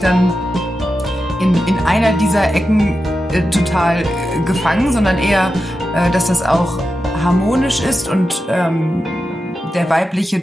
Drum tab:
HH |x-x-x-x-x-x-x-x-|x-x-x-x-x-x-x-x-|x-x-x-x-x-x-x-x-|x-x-x-x-x-x-----|
SD |----o-------o---|----o-------o---|----o-------o---|----o-------o---|
T2 |----------------|----------------|----------------|--------------o-|
FT |----------------|----------------|----------------|---------------o|
BD |o-----o-o-o---o-|------o-o-o-----|o-----o-o-o-----|o-----o-o-------|

HH |----------------|
SD |----------------|
T2 |----------------|
FT |----------------|
BD |----------------|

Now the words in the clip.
dann in, in einer dieser Ecken äh, total äh, gefangen, sondern eher, äh, dass das auch harmonisch ist und ähm, der weibliche